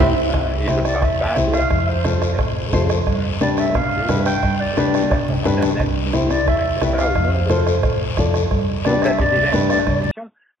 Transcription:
0.00 C2 E4 G4 C5, high conga, high timbale, long guiro
0.34 C2, bombo low, bombo rim, long guiro
0.67 E4 G4 C5, bombo rim, high conga, short guiro
0.85 D5, bombo rim, short guiro
1.02 E2 E5, bombo low, bombo rim, long guiro
1.36 C2 E4 G4 C5, bombo rim, high conga, short guiro
1.53 F5, bombo rim, short guiro
1.70 F2, bombo low, bombo rim, long guiro
1.88 C5
2.05 F4 A4 C5, bombo rim, high conga, short guiro
2.22 bombo rim, short guiro
2.39 A2, bombo low, bombo rim, long guiro
2.72 F2 F4 A4 C5, bombo low, bombo rim, high conga, short guiro
2.89 bombo rim, short guiro
3.06 G2, bombo low, bombo rim, long guiro
3.40 D4 G4 B4 D5, bombo rim, high conga, short guiro
3.57 E5, bombo rim, short guiro
3.74 B2 F5, bombo low, bombo rim, long guiro
4.09 G2 D4 G4 B4, bombo rim, high conga, short guiro
4.25 G5, bombo rim, short guiro
4.42 G2, bombo low, bombo rim, long guiro
4.60 D5
4.77 D4 G4 B4, bombo rim, high conga, short guiro
4.94 bombo rim, short guiro
5.11 B2, bombo low, bombo rim, long guiro
5.29 high conga
5.45 G2 D4 G4 B4, bombo rim, high conga, short guiro
5.62 bombo rim, low conga, short guiro
5.80 C2, bombo low, bombo rim, long guiro
6.13 E4 G4 C5, bombo rim, high conga, short guiro
6.30 D5, bombo rim, short guiro
6.48 E2 E5, bombo low, bombo rim, long guiro
6.81 C2 E4 G4 B4, bombo rim, high conga, short guiro
6.98 F5, bombo rim, short guiro
7.15 F2, bombo low, bombo rim, long guiro
7.32 C5
7.49 F4 A4 C5, bombo rim, high conga, short guiro
7.67 bombo rim, short guiro
7.83 A2, bombo low, bombo rim, long guiro
8.17 F2 F4 A4 D5, bombo low, bombo rim, high conga, short guiro
8.34 bombo rim, short guiro
8.51 G2, bombo low, bombo rim, long guiro
8.85 D4 G4 B4 D5, bombo rim, high conga, short guiro
9.02 E5, bombo rim, short guiro
9.19 B2 D5, bombo low, bombo rim, long guiro
9.37 high conga
9.53 G2 D4 G4 B4, bombo rim, high conga, short guiro
9.70 D5, bombo rim, short guiro
9.87 G2 D5, bombo low, bombo rim, high conga, long guiro
10.04 high conga

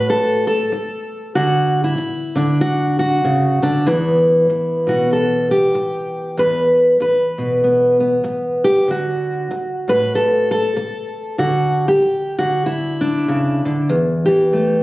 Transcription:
Already playing: A2 F#4
0.10 A4
0.47 A4
0.72 muted steel-string acoustic guitar stroke
1.35 D3 F#4
1.84 E4
1.98 muted steel-string acoustic guitar stroke
2.35 D3 D4
2.61 F#4
2.99 F#4
3.24 C#3
3.62 D3 D4
3.86 E2 E3 B3 E4
4.50 muted steel-string acoustic guitar stroke
4.87 B2 F#4
5.13 A4
5.51 G4
5.75 muted steel-string acoustic guitar stroke
6.37 E2 B4
7.00 B4, muted steel-string acoustic guitar stroke
7.38 B2
7.64 B3
8.00 B3
8.24 muted steel-string acoustic guitar stroke
8.64 G4
8.88 D3 F#4
9.51 muted steel-string acoustic guitar stroke
9.88 A2 B4
10.15 A4
10.51 A4
10.76 muted steel-string acoustic guitar stroke
11.38 D3 F#4
11.88 G4
12.02 muted steel-string acoustic guitar stroke
12.39 D3 F#4
12.66 E4
13.01 D4
13.28 C#3
13.65 D3
13.89 E2
14.26 E3 G4
14.53 A3

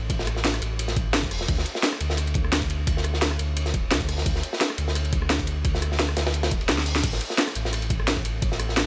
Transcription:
Already playing: A1
0.10 kick, closed hi-hat, ride
0.19 snare
0.27 cross-stick, closed hi-hat, ride
0.36 snare
0.44 snare, closed hi-hat, ride
0.54 cross-stick, closed hi-hat
0.62 A1, closed hi-hat, ride
0.79 closed hi-hat, ride
0.88 snare, closed hi-hat
0.96 kick, closed hi-hat, ride
1.13 G1, snare, closed hi-hat, ride
1.23 kick
1.31 E1, cross-stick, closed hi-hat, open hi-hat
1.41 snare
1.48 D2, kick, closed hi-hat, ride
1.58 snare
1.65 closed hi-hat, ride
1.75 snare
1.83 snare, closed hi-hat, ride
1.93 cross-stick
2.00 D2, closed hi-hat, ride
2.10 snare
2.17 cross-stick, closed hi-hat, ride
2.27 closed hi-hat, ride
2.34 kick, closed hi-hat, ride
2.45 cross-stick
2.52 snare, closed hi-hat, ride
2.62 kick, ride
2.70 closed hi-hat, ride
2.87 kick, closed hi-hat, ride
2.97 snare
3.04 cross-stick, closed hi-hat, ride
3.14 snare
3.22 snare, closed hi-hat, ride
3.31 cross-stick
3.39 D2, closed hi-hat, ride
3.57 closed hi-hat, ride
3.66 snare, closed hi-hat
3.74 D1, kick, closed hi-hat, ride
3.91 D2, snare, closed hi-hat, ride
4.01 kick
4.08 cross-stick, closed hi-hat, open hi-hat
4.18 snare
4.26 D2, kick, closed hi-hat, ride
4.36 snare
4.43 closed hi-hat, ride
4.53 snare
4.61 snare, closed hi-hat, ride
4.70 cross-stick
4.78 D2, closed hi-hat, ride
4.88 snare
4.95 cross-stick, closed hi-hat, ride
5.05 closed hi-hat, ride
5.13 kick, closed hi-hat, ride
5.22 cross-stick
5.30 snare, closed hi-hat, ride
5.39 kick, ride
5.47 closed hi-hat, ride
5.65 kick, closed hi-hat, ride
5.75 snare
5.82 cross-stick, closed hi-hat, ride
5.92 snare
5.99 snare, closed hi-hat, ride
6.09 cross-stick
6.17 D2, snare, closed hi-hat, ride
6.26 snare, ride
6.34 closed hi-hat, ride
6.43 snare, closed hi-hat, ride
6.51 D1, kick, closed hi-hat
6.61 ride
6.69 D2, snare, closed hi-hat, ride
6.78 snare
6.86 closed hi-hat, open hi-hat
6.95 snare, closed hi-hat
7.04 A1, kick, closed hi-hat, crash, ride
7.13 snare
7.21 closed hi-hat, ride
7.30 snare
7.38 snare, closed hi-hat, ride
7.48 cross-stick
7.55 A1, closed hi-hat, ride
7.65 snare
7.73 cross-stick, closed hi-hat, ride
7.82 closed hi-hat, ride
7.90 kick, closed hi-hat, ride
8.00 cross-stick
8.07 snare, closed hi-hat, ride
8.17 kick, ride
8.25 closed hi-hat, ride
8.42 kick, closed hi-hat, ride
8.52 snare
8.60 cross-stick, closed hi-hat, ride
8.69 snare
8.77 snare, closed hi-hat, ride

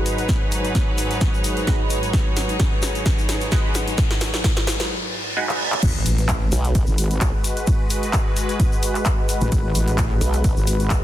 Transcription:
Already playing: G#2 F#3 G#3 D#4 F#4 G#4 B4 C#5 F#5, riser
0.06 open hi-hat, shaker
0.18 closed hi-hat, shaker
0.29 kick, snare, closed hi-hat, shaker
0.52 open hi-hat, shaker
0.64 closed hi-hat, shaker
0.75 kick, snare, closed hi-hat, shaker
0.98 open hi-hat, shaker
1.11 closed hi-hat, shaker
1.21 kick, snare, closed hi-hat, shaker
1.34 shaker
1.44 open hi-hat, shaker
1.57 closed hi-hat, shaker
1.67 G#3 D#4 F#4 B4, kick, snare, closed hi-hat, shaker
1.90 open hi-hat, shaker
2.03 closed hi-hat, shaker
2.13 kick, snare, closed hi-hat, shaker
2.37 snare, open hi-hat, shaker
2.49 closed hi-hat, shaker
2.60 kick, snare, closed hi-hat, shaker
2.82 snare, open hi-hat, shaker
2.95 closed hi-hat, shaker
3.06 kick, snare, closed hi-hat, shaker
3.18 shaker
3.29 snare, open hi-hat, shaker
3.41 closed hi-hat, shaker
3.52 G#3 D#4 F#4 B4, kick, snare, closed hi-hat, shaker
3.75 snare, open hi-hat, shaker
3.88 closed hi-hat, shaker
3.98 kick, snare, closed hi-hat, shaker
4.11 snare
4.21 snare, open hi-hat, shaker
4.34 snare, closed hi-hat, shaker
4.44 kick, snare, closed hi-hat, shaker
4.57 snare
4.67 snare, open hi-hat, shaker
4.80 snare, closed hi-hat, shaker
4.90 reverse cymbal
5.37 G#3 D#4 F#4 B4
5.49 clap
5.72 clap
5.83 G#1 G#3 F#4 B4, kick, closed hi-hat, crash, ride, impact, shaker
6.06 A1, open hi-hat, shaker
6.18 closed hi-hat, shaker
6.29 kick, clap, closed hi-hat, ride, shaker
6.52 B1, open hi-hat, shaker
6.65 closed hi-hat, shaker
6.75 G#1, kick, closed hi-hat, ride, shaker
6.87 G#1, shaker
6.98 open hi-hat, shaker
7.11 closed hi-hat, shaker
7.21 B1, kick, clap, closed hi-hat, ride, shaker
7.44 open hi-hat, shaker
7.57 closed hi-hat, shaker
7.67 kick, closed hi-hat, ride, shaker
7.90 open hi-hat, shaker
8.03 closed hi-hat, shaker
8.13 kick, clap, closed hi-hat, ride, shaker
8.37 open hi-hat, shaker
8.49 closed hi-hat, shaker
8.60 kick, closed hi-hat, ride, shaker
8.72 shaker
8.83 open hi-hat, shaker
8.95 clap, closed hi-hat, shaker
9.05 kick, clap, closed hi-hat, ride, shaker
9.29 open hi-hat, shaker
9.41 A1, closed hi-hat, shaker
9.52 G#1, kick, closed hi-hat, ride, shaker
9.75 A1, open hi-hat, shaker
9.88 closed hi-hat, shaker
9.98 kick, clap, closed hi-hat, ride, shaker
10.21 B1, open hi-hat, shaker
10.33 closed hi-hat, shaker
10.44 G#1, kick, closed hi-hat, ride, shaker
10.57 G#1, shaker
10.67 open hi-hat, shaker
10.80 closed hi-hat, shaker
10.90 B1, kick, clap, closed hi-hat, ride, shaker

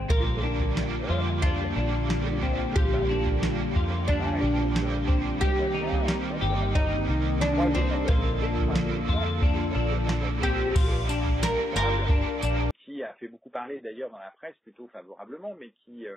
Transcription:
0.09 A#1 A#2 D3 F3 G3 A#3 D4 F4 G4 A#4, kick, floor tom
0.13 G4
0.42 A#3 D4 G4
0.47 F3
0.60 floor tom
0.75 F3 A#3 D4, snare
0.81 G4
1.09 F2 A#3 D4 F4 G4
1.14 F3
1.42 A#2 D3 F3 A#3 D4 F4, kick, floor tom
1.75 A#1 A#3 D4 G4
1.80 F3
2.08 F3 A#3, snare
2.12 D4 G4
2.41 A#3 C4 D4 G4, floor tom
2.46 F3
2.75 A#1 A#2 D3 F4 G4, kick, floor tom
3.08 A#3 D4 G4
3.13 F3
3.26 floor tom
3.42 F3 A#3 D4, snare
3.47 G4
3.75 F2 A#3 D4 F4 G4, kick
3.80 F3
4.08 A#2 D3 F3 A#3 D4 G4, kick, floor tom
4.41 A#1 A#3 D4 G4
4.74 F3 A#3 D4, snare
4.79 G4
5.08 A#3 C4 D4 G4, kick, floor tom
5.13 F3
5.41 C2 C3 D#3 G3 A#3 C4 D#4 G4, kick, floor tom
5.45 G4
5.74 D#4 G4
5.80 A#3
5.92 floor tom
6.08 G3 A#3 D#4, snare
6.13 G4
6.41 G1 D#4 G4
6.46 A#3
6.75 C3 G3 A#3 D#4 G4, kick, floor tom
7.08 C2 D#3 D#4 G4
7.13 A#3
7.41 G3 A#3 D4, snare
7.46 G4
7.74 C4 D4 D#4 G4, floor tom
7.79 A#3
8.08 A#1 A#2 D3 F3 A#3 D4 F4 A4, kick, floor tom
8.41 A#3 D4 A4
8.46 F3
8.58 floor tom
8.74 F3 A#3 D4, snare
8.80 A4
9.08 F2 D4 F4 A4, kick
9.12 F3 A#3
9.42 A#2 D3 F3 A#3 D4 A4, kick, floor tom
9.74 A#1 A#3 D4 A4
9.79 F3
10.08 F3 A#3 D4, snare
10.13 A4
10.41 C4 D4 G4 A4, floor tom
10.45 F3 A#3
10.76 A#1 A#2 D3 F4 G4 F5 A#5 D6, kick, floor tom, crash, tambourine
10.80 G4
11.08 A#3 D4 G4, tambourine
11.13 F3
11.26 floor tom
11.41 A#2 D3 F3 A#3 D4 A#4, snare, tambourine
11.45 G4
11.74 G1 A#3 D4 F4 G4 A#4, tambourine
11.80 F3
12.07 F3 A#3 D4, kick, floor tom
12.13 G4
12.41 A#1 A#3 D4 G4, tambourine
12.46 F3

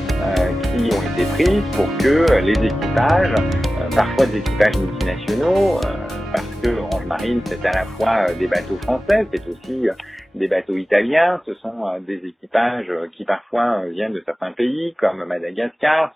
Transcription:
Already playing: D#3 C#4 D#4 F4 G#4 C#5
0.09 F1 G#3 C#4 D#4 F4 G#4 C#5, kick, closed hi-hat
0.24 muted clean electric guitar stroke
0.36 F1 C#4 D#4 F4 G#4 C#5, kick, closed hi-hat, cowbell
0.51 muted clean electric guitar stroke
0.63 F1 G#3 C#4 D#4 F4 G#4 C#5, kick, closed hi-hat, cowbell
0.79 muted clean electric guitar stroke, closed hi-hat
0.91 G1 C#4 D#4 F4 G#4 C#5, muted clean electric guitar stroke, snare, closed hi-hat, tambourine, cowbell
1.06 G#3 D#4 F4
1.18 G1 G#3 C#4 D#4 F4 G#4 C#5, open hi-hat
1.34 muted clean electric guitar stroke
1.45 F1 G#3 C#4 D#4 F4 G#4 C#5, kick, closed hi-hat, cowbell
1.61 muted clean electric guitar stroke
1.73 G#3 C#4 D#4 F4 G#4 C#5, closed hi-hat, cowbell
1.88 G#3 D#4 F4
2.00 F1 C#4 D#4 F4 G#4 C#5, snare, closed hi-hat, tambourine, cowbell
2.16 muted clean electric guitar stroke
2.27 F1 G#3 C#4 D#4 F4 G#4 C#5, kick, closed hi-hat
2.43 muted clean electric guitar stroke
2.55 F1 C#4 D#4 F4 G#4 C#5, kick, high tom, cowbell
2.70 muted clean electric guitar stroke, high tom
2.82 G1 G#3 C#4 D#4 F4 G#4 C#5, cowbell
2.97 muted clean electric guitar stroke, mid tom
3.09 F1 C#4 D#4 F4 G#4 C#5, muted clean electric guitar stroke, mid tom, cowbell
3.24 G#3 D#4 F4
3.36 G#1 G#3 C#4 D#4 F4 G#4 C#5, floor tom
3.52 muted clean electric guitar stroke, floor tom
3.63 A#1 C3 A#3 C4 D4 F4 A#4 C5, kick, closed hi-hat, cowbell
3.79 muted clean electric guitar stroke
3.91 A#1 C4 D4 F4 A#4 C5, closed hi-hat
4.06 C4 D4 A#4
4.18 A#1 D4 F4 A#4 C5, muted clean electric guitar stroke, snare, closed hi-hat, tambourine, cowbell
4.34 muted clean electric guitar stroke
4.46 A#1 C4 D4 F4 A#4 C5, kick, closed hi-hat
4.61 muted clean electric guitar stroke
4.73 A#1 D4 F4 A#4 C5, kick, closed hi-hat, cowbell
4.88 muted clean electric guitar stroke
5.00 A#1 C4 D4 F4 A#4 C5, kick, closed hi-hat
5.16 muted clean electric guitar stroke
5.27 A#1 D4 F4 A#4 C5, muted clean electric guitar stroke, snare, closed hi-hat, tambourine, cowbell
5.43 C4 D4 A#4
5.54 G1 C4 D4 F4 A#4 C5, open hi-hat
5.70 muted clean electric guitar stroke
5.82 F1 D#3 G#3 D#4 F4 G#4 C5, kick, closed hi-hat, cowbell
5.98 muted clean electric guitar stroke
6.09 F1 G#3 D#4 F4 G#4 C5, closed hi-hat
6.25 G#3 D#4 F4
6.36 F1 D#4 F4 G#4 C5, snare, closed hi-hat, tambourine, cowbell
6.52 muted clean electric guitar stroke, closed hi-hat
6.64 F1 G#3 D#4 F4 G#4 C5, kick, closed hi-hat
6.80 muted clean electric guitar stroke
6.91 F1 D#4 F4 G#4 C5, kick, closed hi-hat, cowbell
7.07 muted clean electric guitar stroke
7.18 F1 G#3 D#4 F4 G#4 C5, closed hi-hat
7.34 muted clean electric guitar stroke
7.46 F1 D#4 F4 G#4 C5, muted clean electric guitar stroke, snare, closed hi-hat, tambourine, cowbell
7.61 G#3 D#4 F4
7.73 F1 G#3 C#4 D#4 F4 G#4 C#5, kick, open hi-hat
7.89 muted clean electric guitar stroke
8.00 G#3 D#4 F4, closed hi-hat, cowbell
8.16 muted clean electric guitar stroke
8.27 F1 G#3 D#4 F4 G#4 C#5, closed hi-hat
8.43 G#3 D#4 F4
8.55 F1 D#4 F4 G#4 C#5, muted clean electric guitar stroke, snare, closed hi-hat, tambourine, cowbell
8.70 muted clean electric guitar stroke
8.82 F1 G#3 D#4 F4 G#4 C#5, kick, closed hi-hat
8.97 muted clean electric guitar stroke
9.09 F1 D#4 F4 G#4 C#5, kick, closed hi-hat, cowbell
9.24 muted clean electric guitar stroke
9.36 F1 G#3 D#4 F4 G#4 C#5, kick, closed hi-hat
9.51 muted clean electric guitar stroke, closed hi-hat
9.63 F1 G#3 D#4 F4 G#4 C#5, snare, closed hi-hat, tambourine, cowbell
9.79 muted clean electric guitar stroke
9.91 G1 D#4 F4 G#4 C#5, muted clean electric guitar stroke, open hi-hat
10.06 G#3 D#4 F4
10.18 F1 G#3 D#4 F4 G#4 C#5, kick, closed hi-hat, cowbell
10.33 muted clean electric guitar stroke
10.45 F1 G#3 D#4 F4 G#4 C#5, closed hi-hat
10.61 G#3 D#4 F4
10.73 F1 D#4 F4 G#4 C#5, snare, closed hi-hat, tambourine, cowbell
10.88 muted clean electric guitar stroke
11.00 F1 G#3 D#4 F4 G#4 C#5, kick, closed hi-hat
11.15 muted clean electric guitar stroke
11.27 F1 D#4 F4 G#4 C#5, kick, closed hi-hat, cowbell
11.43 muted clean electric guitar stroke
11.54 F1 G#3 D#4 F4 G#4 C#5, closed hi-hat
11.70 muted clean electric guitar stroke
11.82 F1 D#4 F4 G#4 C#5, muted clean electric guitar stroke, snare, cowbell
11.97 G#3 D#4 F4
12.09 G1 G#3 D#4 F4 G#4 C#5, mid tom
12.24 muted clean electric guitar stroke, floor tom

